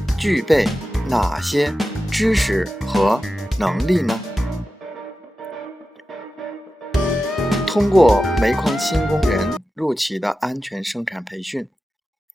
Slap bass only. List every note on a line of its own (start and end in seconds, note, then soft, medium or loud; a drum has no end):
0.09 0.32 F1 loud
0.53 0.76 F1 medium
0.94 1.18 A#1 medium
1.38 1.49 F2 medium
1.66 1.77 D#2 medium
1.95 2.06 G#1 medium
2.08 2.21 G#1 medium
2.23 2.35 A#1 medium
2.37 2.61 C2 medium
2.81 3.04 C2 medium
3.23 3.46 G2 medium
3.52 muted slap bass stroke soft
3.66 3.77 C3 medium
3.95 4.06 G2 medium
4.37 4.61 A#1 medium
6.94 7.18 F1 loud
7.38 7.61 F1 medium
7.80 8.03 C2 medium
8.24 8.35 F2 loud
8.52 8.63 C2 medium
8.95 9.18 G1 loud
9.23 9.46 F1 loud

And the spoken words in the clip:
具备哪些知识和能力呢？通过煤矿新工人入企的安全生产培训，